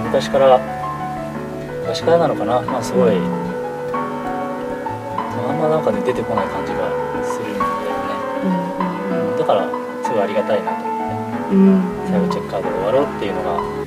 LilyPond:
<<
  \new Staff \with { instrumentName = "Grand piano" } { \time 2/4 \key e \major \tempo 4 = 96 << { r4 r16 c'''8 r16 | r8. e''16 r8. dis''16 | b''8 r4. | cis'''8 r4. |
b''8 r4. | b''8 r4. | cis'''8 r4. | b''8 r4. |
a''8 r8 a''8 r8 | r4. b''8 | r4. b''8 | } \\ { r2 | r2 | r16 b'16 e''16 b'16 a'16 b'16 gis''16 b'16 | r16 cis''16 fis''16 cis''16 b'16 cis''16 a''16 cis''16 |
r16 b'16 fis''16 b'16 a'16 b'16 b''16 b'16 | r16 b'16 gis''16 b'16 a'16 b'16 b''16 b'16 | r16 cis''16 g''16 cis''16 c''16 cis''16 bes''16 cis''16 | r16 b'16 e''16 b'16 a'16 b'16 b''16 b'16 |
r16 a'16 e''16 a'16 r16 a'16 fis''16 a'16 | gis''16 gis'16 e''16 gis'16 fis'16 gis'8 gis'16 | gis''16 gis'16 e''16 gis'16 fis'16 gis'8 gis'16 | } >> }
  \new Staff \with { instrumentName = "Grand piano" } { \clef bass \time 2/4 \key e \major a,,16 e'16 c''16 e''16 fis''8 fis''16 e''16 | b,,16 e'16 b'8 b,,16 dis'16 b'8 | <e,, e,>2 | <e,, e,>8 cis'8 r16 cis'8 r16 |
<dis,, dis,>8 b8 r16 b8 r16 | <e,, e,>8 b8 r16 b8 r16 | <e,, e,>8 cis'8 r16 cis'8 r16 | gis,,8 b8 r16 b8 r16 |
a,,8 a8 dis,8 a8 | <e,, e,>8 gis8 r16 gis8 r16 | <e,, e,>8 gis8 r16 gis8 r16 | }
>>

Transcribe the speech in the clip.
昔から昔からなのかな。まあすごい、うん。あんまなんかね出てこない感じがするんだよね、うんううん。ん。だからすごいありがたいなと思って。うんうん最後チェックアウトで終わろうっていうのが